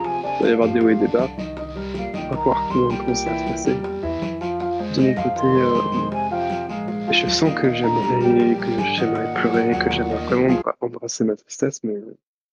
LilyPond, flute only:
\new Staff \with { instrumentName = "Flute" } { \time 4/4 \key f \minor \tempo 4 = 158 aes''8 aes''8 f''2~ f''8 r8 | r4 f''8 g''8 bes''4 c'''8 g''8~ | g''2~ g''8 r4. | r4 ees''8 f''8 c'''2 |
aes''8 g''4 f''2 f''8~ | f''8 bes''4 g''4 g''8 aes''8 ges''8~ | ges''2.~ ges''8 f''8 | }